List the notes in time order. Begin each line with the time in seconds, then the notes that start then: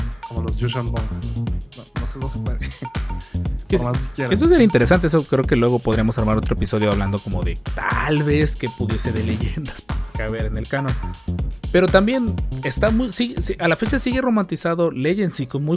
0.12 closed hi-hat, cabasa
0.23 open hi-hat, high woodblock
0.37 E2, closed hi-hat, cabasa
0.48 kick, closed hi-hat, cabasa
0.61 A#2, open hi-hat, cabasa
0.73 open hi-hat, high woodblock
0.86 A#1, closed hi-hat, cabasa
0.97 kick, clap, closed hi-hat, cabasa
1.11 F2, closed hi-hat, cabasa
1.22 A#1, open hi-hat
1.36 A#2, closed hi-hat, cabasa
1.47 F2, kick, closed hi-hat, cabasa
1.61 closed hi-hat, cabasa
1.72 open hi-hat
1.86 closed hi-hat, cabasa
1.97 F1, kick, clap, closed hi-hat, cabasa
2.11 closed hi-hat, cabasa
2.22 kick, open hi-hat, high woodblock
2.35 A2, closed hi-hat, cabasa
2.46 muted fingered electric bass stroke, kick, closed hi-hat, cabasa
2.60 C2, cabasa
2.71 open hi-hat
2.85 closed hi-hat, cabasa, high woodblock
2.96 kick, clap, closed hi-hat, cabasa
3.09 F1, closed hi-hat, cabasa, high woodblock
3.21 open hi-hat
3.34 F2, closed hi-hat, cabasa
3.45 kick, closed hi-hat, cabasa
3.59 closed hi-hat, cabasa
3.70 kick, open hi-hat
3.84 muted fingered electric bass stroke, closed hi-hat, cabasa
3.95 C3, kick, clap, closed hi-hat, cabasa
4.09 closed hi-hat, cabasa
4.20 open hi-hat, high woodblock
4.33 F2, closed hi-hat, cabasa
4.45 kick, closed hi-hat, cabasa
4.58 C3, open hi-hat, cabasa
4.70 open hi-hat, high woodblock
4.83 C2, closed hi-hat, cabasa
4.94 kick, clap, closed hi-hat, cabasa
5.08 closed hi-hat, cabasa
5.19 open hi-hat
5.33 closed hi-hat, cabasa
5.44 G1, kick, closed hi-hat, cabasa
5.58 closed hi-hat, cabasa
5.69 open hi-hat
5.83 closed hi-hat, cabasa
5.93 G2, kick, clap, closed hi-hat, cabasa
6.07 closed hi-hat, cabasa
6.18 kick, open hi-hat, high woodblock
6.32 C2, closed hi-hat, cabasa
6.43 muted fingered electric bass stroke, kick, closed hi-hat, cabasa
6.57 F2, cabasa
6.68 open hi-hat
6.81 closed hi-hat, cabasa, high woodblock
6.92 kick, clap, closed hi-hat, cabasa
7.06 G2, closed hi-hat, cabasa, high woodblock
7.17 open hi-hat
7.31 G1, closed hi-hat, cabasa
7.42 kick, closed hi-hat, cabasa
7.56 closed hi-hat, cabasa
7.67 kick, clap, open hi-hat
7.81 muted fingered electric bass stroke, closed hi-hat, cabasa
7.91 A#2, kick, clap, closed hi-hat, cabasa
8.05 closed hi-hat, cabasa
8.17 open hi-hat, high woodblock
8.30 E2, closed hi-hat, cabasa
8.41 kick, closed hi-hat, cabasa
8.55 open hi-hat, cabasa
8.66 open hi-hat, high woodblock
8.80 G2, closed hi-hat, cabasa
8.91 kick, clap, closed hi-hat, cabasa
9.04 F2, snare, closed hi-hat, cabasa, high woodblock
9.16 snare, open hi-hat
9.30 snare, closed hi-hat, cabasa
9.40 F2, kick, closed hi-hat, cabasa
9.54 closed hi-hat, cabasa
9.65 open hi-hat
9.79 closed hi-hat, cabasa
9.90 F1, kick, clap, closed hi-hat, cabasa
10.04 closed hi-hat, cabasa
10.15 kick, open hi-hat, high woodblock
10.29 A2, closed hi-hat, cabasa
10.40 muted fingered electric bass stroke, kick, closed hi-hat, cabasa
10.54 C2, cabasa
10.65 open hi-hat
10.78 closed hi-hat, cabasa, high woodblock
10.89 kick, clap, closed hi-hat, cabasa
11.03 F1, closed hi-hat, cabasa, high woodblock
11.14 open hi-hat
11.28 F2, closed hi-hat, cabasa
11.39 C2, kick, closed hi-hat, cabasa
11.52 closed hi-hat, cabasa
11.63 kick, open hi-hat
11.77 muted fingered electric bass stroke, closed hi-hat, cabasa
11.88 C3, kick, clap, closed hi-hat, cabasa
12.02 closed hi-hat, cabasa
12.14 open hi-hat, high woodblock
12.27 F2, closed hi-hat, cabasa
12.38 kick, closed hi-hat, cabasa
12.52 C3, open hi-hat, cabasa
12.63 open hi-hat, high woodblock
12.76 C2, closed hi-hat, cabasa
12.87 kick, clap, closed hi-hat, cabasa
13.01 closed hi-hat, cabasa
13.12 open hi-hat
13.26 closed hi-hat, cabasa
13.37 G1, kick, closed hi-hat, cabasa
13.51 closed hi-hat, cabasa
13.62 open hi-hat
13.76 closed hi-hat, cabasa
13.87 G2, kick, clap, closed hi-hat, cabasa
14.00 closed hi-hat, cabasa
14.12 kick, open hi-hat, high woodblock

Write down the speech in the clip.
como los Yushan Bong. ¿no? No, no se, no se puede. Que que. Eso sería interesante, eso creo que luego podríamos armar otro episodio hablando como de tal vez que pudiese de leyendas caber en el canon. Pero también está muy, sí, sí, a la fecha sigue romantizado Legends y con muy